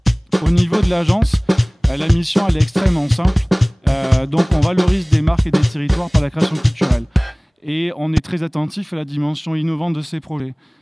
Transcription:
0.06 kick, closed hi-hat, shekere
0.32 snare, closed hi-hat, shekere
0.46 kick, closed hi-hat
0.57 closed hi-hat, shekere
0.72 snare
0.82 kick, open hi-hat, shekere
1.08 closed hi-hat, shekere
1.22 kick
1.34 kick, closed hi-hat, shekere
1.49 snare
1.58 closed hi-hat, shekere
1.84 kick, open hi-hat, shekere
1.99 snare
2.10 kick, closed hi-hat, shekere
2.35 snare, closed hi-hat, shekere
2.49 kick, closed hi-hat
2.60 closed hi-hat, shekere
2.76 snare
2.86 kick, open hi-hat, shekere
3.11 closed hi-hat, shekere
3.25 kick, snare
3.36 kick, closed hi-hat, shekere
3.51 snare
3.61 closed hi-hat, shekere
3.87 kick, open hi-hat, shekere
4.02 snare
4.11 kick, closed hi-hat, shekere
4.37 snare, closed hi-hat, shekere
4.51 kick, snare, closed hi-hat
4.62 closed hi-hat, shekere
4.77 snare
4.87 kick, open hi-hat, shekere
5.12 closed hi-hat, shekere
5.27 kick
5.38 kick, closed hi-hat, shekere
5.53 snare
5.63 closed hi-hat, shekere
5.89 kick, snare, open hi-hat, shekere
6.14 kick, closed hi-hat, shekere
6.40 snare, closed hi-hat, shekere
6.55 snare, closed hi-hat
6.64 closed hi-hat, shekere
6.81 snare
6.90 kick, closed hi-hat, shekere
7.16 kick, crash

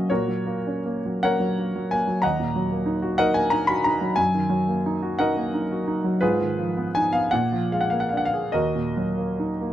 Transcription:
Already playing: F#2 C#3 F#3 A#3 C#4 F#4 A#4 D#5 F5 F#5
0.10 A#2 F#4 A#4 C#5
0.28 F#3
0.46 A#3
0.67 C#4
0.86 A#3
1.06 F#3
1.23 A#3 A#4 C#5 F#5
1.40 F#3
1.59 A#3
1.76 F#3
1.91 A#3 G#5
2.07 F#3
2.22 D#2 D#5 F#5 A#5
2.40 A#2
2.56 F#3
2.72 A#3
2.86 D#4
3.02 F#4
3.18 D#4 A#4 D#5 F#5
3.34 A#3 G#5
3.50 D#4 A#5
3.67 F#4 B5
3.84 D#4 A#5
4.01 F#3
4.16 F#2 G#5
4.34 D#3
4.50 F#3
4.68 A#3
4.86 D#4
5.03 F#4
5.19 D#4 A#4 D#5 F#5
5.37 A#3
5.54 D#4
5.71 F#4
5.87 D#4
6.04 F#3
6.21 G#2 F4 G#4 B4
6.41 D#3
6.59 F3
6.77 B3
6.95 D#4 G#5
7.13 B3 F5
7.31 A#2 F#5
7.52 F3
7.72 G#3 F5
7.81 F#5
7.90 A#3 F5
8.00 F#5
8.09 D4 F5
8.17 F#5
8.25 F5
8.34 G#4
8.52 D#2 F#4 A#4 D#5
8.75 A#2
8.97 F#3
9.18 A#3
9.40 D#4
9.61 A#3

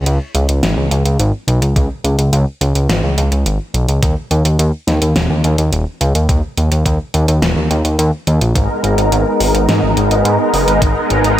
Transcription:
0.06 C#2, closed hi-hat
0.35 C#2, closed hi-hat
0.49 C#2, closed hi-hat
0.63 G#1, snare, closed hi-hat
0.77 C#2
0.91 C#2, closed hi-hat
1.05 C#2, closed hi-hat
1.19 G#1, closed hi-hat
1.48 B1, closed hi-hat
1.62 C#2, closed hi-hat
1.76 C#2, kick, closed hi-hat
2.04 C#2, closed hi-hat
2.18 C#2, closed hi-hat
2.33 C#2, closed hi-hat
2.61 C#2, closed hi-hat
2.75 C#2, closed hi-hat
2.89 G#1, snare, closed hi-hat
3.03 C#2
3.17 C#2, closed hi-hat
3.32 C#2, closed hi-hat
3.46 G#1, closed hi-hat
3.74 B1, closed hi-hat
3.88 C#2, closed hi-hat
4.03 D#2, kick, closed hi-hat
4.31 D#2, closed hi-hat
4.45 D#2, closed hi-hat
4.59 D#2, closed hi-hat
4.87 D#2, snare, closed hi-hat
5.02 D#2, closed hi-hat
5.16 D#1, snare, closed hi-hat
5.30 D#2
5.44 D#2, closed hi-hat
5.58 D#2, closed hi-hat
5.72 D#1, closed hi-hat
6.01 C#2, closed hi-hat
6.15 D#2, closed hi-hat
6.29 D#2, kick, closed hi-hat
6.57 D#2, closed hi-hat
6.72 D#2, closed hi-hat
6.86 D#2, kick, closed hi-hat
7.14 D#2, closed hi-hat
7.28 D#2, closed hi-hat
7.42 D#1, snare, closed hi-hat
7.56 D#2
7.70 D#2, closed hi-hat
7.85 D#2, closed hi-hat
7.99 D#2, closed hi-hat
8.27 D#2, closed hi-hat
8.41 A#1, closed hi-hat
8.55 G#1 G#3 B3 D#4 A#4, kick, closed hi-hat
8.84 G#1, closed hi-hat
8.98 G#1, closed hi-hat
9.12 G#1, closed hi-hat
9.40 G#1, open hi-hat
9.54 G#1, closed hi-hat
9.69 G#2, snare, closed hi-hat
9.83 G#1
9.97 G#1, closed hi-hat
10.11 G#1, closed hi-hat
10.25 G#2, closed hi-hat
10.54 F#1, open hi-hat
10.68 G#1, closed hi-hat
10.82 G#1, kick, closed hi-hat
11.10 G#1, closed hi-hat
11.24 G#1, closed hi-hat

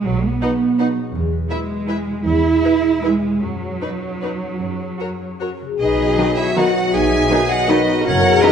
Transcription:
Already playing: F#3 F#4 B4
0.05 B1 B2 F#3
0.23 B3 B4
0.42 D#4 F#4 B4 F#5
0.62 B4
0.79 D#4 F#4 B4 F#5
0.98 F#3
1.15 E2
1.32 B4
1.49 G#3 E4 B4 E5
1.70 B4
1.88 E4 B4 E5
2.07 B2
2.26 E2 E4
2.44 B4
2.63 E4 B4 E5
2.82 B4
3.02 G#3 E4 B4 E5
3.21 B2
3.40 F#2 F#3
3.61 B4
3.81 D#4 B4
4.02 B4
4.21 D#4 B4
4.42 F#3
4.61 F#2
4.80 C#5
5.00 C#4 F#4 A#4 C#5
5.21 C#5
5.40 C#4 F#4 A#4 C#5
5.61 C#3
5.79 B1 B2 F#3 B3 D#4 F#4 G#4 B4 D#5
5.98 F#3
6.17 D#3 F#3 B3 D#4
6.36 D#4 E4 C#5 E5
6.56 D#3 F#3 B3 D#4 F#4 B4 D#5 F#5
6.75 D#4
6.92 B1 B2 D#4 G#4 E5 G#5
7.11 F#3
7.30 D#3 F#3 B3 D#4 G#4
7.49 D#4 F#4 D#5 F#5
7.68 D#3 F#3 B3 D#4 F#4 B4 D#5
7.88 D#4
8.05 F#1 F#2 C#3 F#3 E4 F#4 A#4 C#5 F#5
8.24 C#3
8.42 E3 F#3 A#3 C#4 D#4 B4 D#5

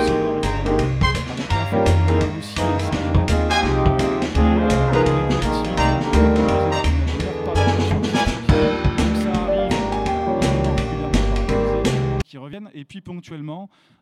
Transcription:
Already playing: G#3 A#3 C4 D#4 G4
0.07 G#1, kick, ride
0.43 G1 G#4 C5 G5 A#5, kick, hi-hat pedal, ride
0.65 G#3 A#3 C4 D#4 G4, ride
0.79 C2, kick, ride
1.01 G#4 C5 G5 C6, kick
1.14 D#2, kick, hi-hat pedal, ride
1.26 snare
1.37 snare, ride
1.50 G2 G4 C#5 F5 A#5, kick, ride
1.72 G3 A#3 C#4 F4 G4
1.86 F2, kick, hi-hat pedal, ride
2.07 A#3 C4 D#4 E4 G#4, ride
2.21 G#2, kick, ride
2.56 F#2 E3 G#3 A#3 D#4, kick, hi-hat pedal, ride
2.79 D#3 G#3 A#3 E4, ride
2.92 F2 D#3 G3 A#3 D4, kick, snare, ride
3.14 F3 G#3 C4 D#4, kick
3.28 D#2 G#3 C4 D#4 F4, kick, hi-hat pedal, ride
3.50 F3 C4 D#4 F4 G4 C5 D#5 G#5, ride
3.62 C2 G#3 C4 D#4 F4 G4, kick, snare
3.86 kick
3.98 D#2 G#3 C4 D#4 F4 G4, kick, hi-hat pedal, ride
4.22 snare, ride
4.34 D2 F3 C4 D4 G#4, kick, ride
4.56 G#3 D4 F4 C5
4.70 C2, kick, hi-hat pedal, ride
4.92 F3 G#3 B3 D#4 F4 G#4 A#4 B4 D#5 A#5, ride
5.06 C#2, kick, ride
5.29 snare
5.41 A#1 D#3 F3 G#3 A#3, kick, hi-hat pedal, ride
5.64 D#3 G3 A#3 C4, ride
5.77 C2 D#4 C5 D5 A#5, kick, ride
6.00 D3 D#3 G3 A#3, muted upright bass stroke, snare
6.13 D2 G3 C4 D4 D#4 A#4, kick, hi-hat pedal, ride
6.36 D#3 G3 A#3 C4, snare, ride
6.48 F2, kick, ride
6.71 D#4 C5 D5 A#5
6.84 D#2, kick, hi-hat pedal, ride
7.06 D3 E3 G#3 B3, snare
7.20 E2, kick, ride
7.54 F#2 E4 A#4 D5 G#5, hi-hat pedal
7.67 snare
7.78 snare
7.91 G#2, floor tom
8.02 snare
8.13 E4 A#4 D5 G#5, snare
8.26 A#2, snare, hi-hat pedal
8.49 G3 D4 D#4 F4 A#4, kick, crash
8.62 D#2 F3 G3 A#3 D4 G4, kick
8.85 kick
8.98 D2, kick, snare, hi-hat pedal, ride
9.20 ride
9.34 G1, kick, ride
9.48 D5
9.58 F5
9.70 G#1 A#5, kick, snare, hi-hat pedal, ride
9.92 G#5, ride
10.05 D#2 C#4 G5, kick, ride
10.26 F3 G3 C#4
10.41 C#2, kick, snare, hi-hat pedal, ride
10.64 ride
10.77 A#1, kick, ride
11.13 G1, kick, snare, hi-hat pedal, ride
11.36 ride
11.47 G#1 G3 G#3 A#3 C4, kick, ride
11.84 C2, kick, snare, hi-hat pedal, ride

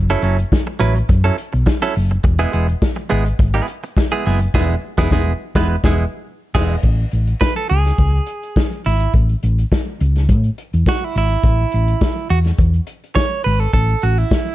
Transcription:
Already playing: F#1
0.09 F#3 C#4 E4 A4, closed hi-hat
0.22 F#1 F#3 C#4 E4 A4, closed hi-hat
0.39 closed hi-hat
0.52 kick, snare
0.67 muted clean electric guitar stroke
0.80 A1 F#3 C#4 E4 B4, closed hi-hat
0.95 muted clean electric guitar stroke, closed hi-hat
1.09 F#2, muted clean electric guitar stroke, kick, closed hi-hat
1.24 F#3 C#4 E4 A4, closed hi-hat
1.37 muted clean electric guitar stroke, closed hi-hat
1.53 B1, muted clean electric guitar stroke, closed hi-hat
1.66 muted clean electric guitar stroke, kick, snare
1.82 F#3 C#4 E4 A4, closed hi-hat
1.95 F#1, open hi-hat
2.10 muted clean electric guitar stroke, closed hi-hat
2.23 E1, muted clean electric guitar stroke, kick, closed hi-hat
2.39 G#3 B3 E4 G#4, closed hi-hat
2.52 E1 G#3 B3 E4 G#4, closed hi-hat
2.69 closed hi-hat
2.82 kick, snare
2.96 muted clean electric guitar stroke, closed hi-hat
3.10 G#1 G#3 B3 E4 G#4, closed hi-hat
3.25 muted clean electric guitar stroke, closed hi-hat
3.39 G#1, muted clean electric guitar stroke, kick, closed hi-hat
3.54 G#3 B3 E4 G#4
3.67 muted clean electric guitar stroke, closed hi-hat
3.84 muted clean electric guitar stroke, closed hi-hat
3.97 muted clean electric guitar stroke, kick, snare
4.12 G#3 B3 E4 G#4, closed hi-hat
4.25 F#1 G#3 B3 E4 G#4, open hi-hat
4.41 muted clean electric guitar stroke, closed hi-hat
4.54 E1 G#3 B3 E4 G#4, kick, snare, crash
4.98 E1 G#3 B3 E4 G#4, kick, snare
5.11 E1 G#3 B3 E4 G#4, kick, snare
5.55 E1 G#3 B3 E4 B4, kick, snare
5.84 E1 G#3 B3 E4 G#4, kick, snare
6.55 E1 G#3 B3 E4 G#4, kick, snare, crash
6.83 A1, kick, closed hi-hat
7.12 A1, closed hi-hat
7.27 closed hi-hat
7.41 B4, kick, snare
7.56 A4, closed hi-hat
7.69 C#2 G#4, closed hi-hat
7.85 snare, closed hi-hat
7.98 C#2, kick, closed hi-hat
8.27 closed hi-hat
8.43 closed hi-hat
8.56 kick, snare
8.73 closed hi-hat
8.86 G#1 E4, open hi-hat
9.00 closed hi-hat
9.14 A1, kick, closed hi-hat
9.29 closed hi-hat
9.43 A1, closed hi-hat
9.58 closed hi-hat
9.72 kick, snare
10.00 C#2, closed hi-hat
10.15 snare, closed hi-hat
10.29 A2, kick, closed hi-hat
10.44 closed hi-hat
10.58 closed hi-hat
10.73 E2, closed hi-hat
10.86 F#4, kick, snare
11.04 E4
11.15 G#1 E4, open hi-hat
11.29 closed hi-hat
11.43 A1, kick, closed hi-hat
11.72 A1, closed hi-hat
11.88 closed hi-hat
12.01 kick, snare
12.16 closed hi-hat
12.30 E2 F#4, closed hi-hat
12.44 snare, closed hi-hat
12.58 E2, kick, closed hi-hat
12.73 closed hi-hat
12.87 closed hi-hat
13.04 closed hi-hat
13.15 C#5, kick, snare
13.44 G#1 B4, open hi-hat
13.60 A4, closed hi-hat
13.73 A1 A4, kick, closed hi-hat
13.89 closed hi-hat
14.02 A1 F#4, closed hi-hat
14.18 E4, closed hi-hat
14.31 kick, snare
14.47 closed hi-hat

